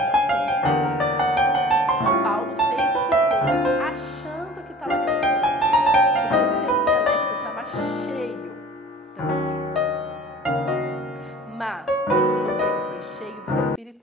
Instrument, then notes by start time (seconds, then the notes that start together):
upright piano
Already playing: G#2 G3 A#3 C4 F5 G5 G#5
0.14 G#5
0.29 F5
0.48 G5
0.63 E2 D3 A#3 F#5
0.68 G4
0.83 A#4
1.00 D5
1.19 F#5
1.37 G5
1.55 F#5
1.71 A5
1.89 C6
2.00 A2 G3
2.06 C#4 C#6
2.11 F4
2.59 A5
2.78 G5
2.95 B4
3.12 E5
3.31 G5
3.41 D2 D3
3.47 C4 F5
3.51 F4
3.65 C5
4.86 F3 D4 G4
4.90 F5
5.07 D#5
5.23 G5
5.43 G#5
5.61 A5
5.73 A#5
5.86 A5
5.94 G5
6.15 F5
6.30 A2 G3 C4 D#4 D#5
6.51 G4
6.68 B4
6.87 D#5
7.06 D5
7.73 A#2 F3 G#3
7.79 D4
9.19 D#2 D#3
9.26 F#3 C#4
9.76 D#5
10.45 C#3 D#3 A#3 F5
10.68 F#4 D#5
11.88 C#5
12.07 G#2 D#3 B4
12.11 F#3 F#4
12.17 B3
12.48 D5
12.59 B4 D#5
13.47 C#2 G#2
13.52 D#3 F3
13.56 G#3 B3